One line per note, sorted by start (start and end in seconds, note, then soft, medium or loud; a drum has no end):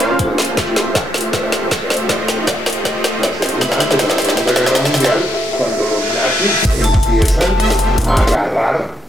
0.00 0.56 A#1 medium
0.00 0.16 A#3 medium
0.00 0.55 A#3 medium
0.00 0.17 C#4 medium
0.00 0.55 C#4 medium
0.00 0.18 F4 medium
0.00 0.55 F4 medium
0.00 0.18 C5 medium
0.00 0.55 C5 medium
0.00 0.55 F5 medium
0.00 closed hi-hat medium
0.00 riser medium
0.18 0.55 A#3 medium
0.18 0.55 C#4 medium
0.18 0.55 F4 medium
0.18 0.56 C5 loud
0.18 kick medium
0.18 closed hi-hat medium
0.38 snare medium
0.38 closed hi-hat soft
0.42 closed hi-hat medium
0.45 closed hi-hat medium
0.55 1.89 F1 medium
0.55 1.30 A3 medium
0.55 1.32 A3 medium
0.55 1.31 F4 medium
0.55 1.32 F4 medium
0.55 1.32 G4 medium
0.55 1.32 C5 medium
0.55 1.32 E5 medium
0.55 1.33 E5 medium
0.55 kick loud
0.55 snare medium
0.55 closed hi-hat medium
0.76 snare medium
0.76 closed hi-hat medium
0.95 kick loud
0.95 snare medium
0.95 closed hi-hat medium
1.14 snare medium
1.14 closed hi-hat soft
1.18 closed hi-hat medium
1.21 closed hi-hat medium
1.31 2.06 A3 medium
1.31 2.08 A3 medium
1.31 2.07 F4 medium
1.31 2.08 F4 medium
1.31 2.08 G4 medium
1.31 2.08 C5 medium
1.31 2.08 E5 medium
1.31 kick loud
1.31 snare medium
1.31 closed hi-hat medium
1.35 2.09 E5 medium
1.52 snare medium
1.52 closed hi-hat medium
1.71 kick loud
1.71 snare medium
1.71 closed hi-hat medium
1.90 3.40 D#1 medium
1.90 snare medium
1.90 closed hi-hat soft
1.94 closed hi-hat medium
1.97 closed hi-hat medium
2.07 2.82 A3 medium
2.07 2.84 A3 medium
2.07 2.83 F4 medium
2.07 2.84 F4 medium
2.07 2.84 G4 medium
2.07 2.84 C5 medium
2.07 2.84 D#5 medium
2.07 2.85 D#5 medium
2.07 kick medium
2.07 snare medium
2.07 closed hi-hat medium
2.28 snare medium
2.28 closed hi-hat medium
2.47 kick loud
2.47 snare medium
2.47 closed hi-hat medium
2.66 snare medium
2.66 closed hi-hat soft
2.70 closed hi-hat medium
2.73 closed hi-hat medium
2.83 3.58 A3 medium
2.83 3.60 A3 medium
2.83 3.60 F4 medium
2.83 3.60 G4 medium
2.83 3.60 C5 medium
2.83 3.60 D#5 medium
2.83 3.61 D#5 medium
2.83 kick loud
2.83 snare medium
2.83 closed hi-hat medium
3.04 snare medium
3.04 closed hi-hat medium
3.23 kick loud
3.23 snare medium
3.23 closed hi-hat medium
3.42 snare medium
3.42 closed hi-hat soft
3.46 closed hi-hat medium
3.49 closed hi-hat medium
3.59 5.11 C2 medium
3.59 3.96 A3 medium
3.59 3.98 A3 medium
3.59 3.97 E4 medium
3.59 3.98 E4 medium
3.59 3.98 G4 medium
3.59 3.98 C5 medium
3.59 3.98 E5 medium
3.59 kick medium
3.59 snare medium
3.59 closed hi-hat medium
3.63 3.99 E5 medium
3.72 snare medium
3.80 snare medium
3.80 closed hi-hat medium
3.91 snare medium
3.97 4.34 A3 medium
3.97 4.36 A3 medium
3.97 4.35 E4 medium
3.97 4.36 E4 medium
3.97 4.36 G4 medium
3.97 4.36 C5 medium
3.97 4.36 E5 medium
3.97 kick loud
3.97 snare medium
3.97 closed hi-hat medium
4.01 4.37 E5 medium
4.10 snare medium
4.18 snare loud
4.18 closed hi-hat medium
4.22 closed hi-hat medium
4.25 closed hi-hat medium
4.29 snare medium
4.35 4.72 A3 medium
4.35 4.74 A3 medium
4.35 4.73 E4 medium
4.35 4.74 E4 medium
4.35 4.74 G4 medium
4.35 4.74 C5 medium
4.35 4.74 E5 loud
4.35 4.75 E5 medium
4.35 kick loud
4.35 snare loud
4.35 closed hi-hat medium
4.48 snare medium
4.56 snare loud
4.56 closed hi-hat medium
4.66 snare medium
4.73 5.10 A3 medium
4.73 5.12 A3 medium
4.73 5.11 E4 medium
4.73 5.12 E4 medium
4.73 5.12 G4 medium
4.73 5.12 C5 medium
4.73 5.12 E5 loud
4.73 5.13 E5 medium
4.73 kick loud
4.73 snare loud
4.73 closed hi-hat medium
4.85 snare medium
4.94 snare loud
4.94 closed hi-hat soft
4.97 closed hi-hat medium
5.00 closed hi-hat medium
5.04 snare medium
5.11 5.29 A3 medium
5.11 5.30 F4 medium
5.11 5.31 G4 medium
5.11 5.32 E5 medium
5.30 5.48 A3 medium
5.30 5.49 F4 medium
5.30 5.50 G4 medium
5.34 5.51 E5 medium
5.49 5.66 A3 medium
5.49 5.68 F4 medium
5.49 5.69 G4 medium
5.53 5.70 E5 medium
5.68 5.86 A3 medium
5.68 5.87 F4 medium
5.68 5.88 G4 medium
5.68 5.89 E5 medium
5.87 6.04 A3 medium
5.87 6.06 F4 medium
5.87 6.07 G4 medium
5.87 6.08 E5 medium
5.87 reverse cymbal medium
6.06 6.23 A3 medium
6.06 6.25 F4 medium
6.06 6.26 G4 medium
6.06 6.27 E5 medium
6.25 6.42 A3 medium
6.25 6.44 F4 medium
6.25 6.45 G4 medium
6.25 6.46 E5 medium
6.44 6.63 A3 medium
6.44 6.63 F4 medium
6.44 6.64 G4 medium
6.44 6.65 E5 medium
6.65 7.96 F1 medium
6.65 7.58 A3 medium
6.65 7.58 F4 medium
6.65 7.58 G4 medium
6.65 7.58 C5 medium
6.65 7.58 E5 medium
6.65 7.58 E5 loud
6.65 kick loud
6.65 closed hi-hat medium
6.65 crash loud
6.84 6.91 A5 medium
6.84 closed hi-hat medium
6.94 kick loud
7.03 closed hi-hat medium
7.22 kick medium
7.22 closed hi-hat medium
7.25 closed hi-hat medium
7.28 closed hi-hat medium
7.41 7.95 A5 medium
7.41 snare loud
7.41 closed hi-hat medium
7.60 7.97 A3 medium
7.60 7.97 F4 medium
7.60 7.97 G4 medium
7.60 7.97 C5 medium
7.60 7.97 E5 loud
7.60 closed hi-hat medium
7.70 snare medium
7.79 closed hi-hat medium
7.98 8.36 D#1 medium
7.98 closed hi-hat medium
7.98 open hi-hat medium
8.04 closed hi-hat medium
8.08 8.34 C6 medium
8.17 8.36 A3 medium
8.17 8.36 D#4 medium
8.17 8.36 G4 medium
8.17 8.36 D5 medium
8.17 8.36 F5 medium
8.17 8.36 F5 loud
8.17 kick loud
8.17 closed hi-hat medium
8.27 snare medium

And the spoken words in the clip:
noche de los cuchillos largos, ¿verdad? o sea, durante la, la segunda, antes de la Segunda Guerra Mundial, cuando los nazis empiezan a agarrar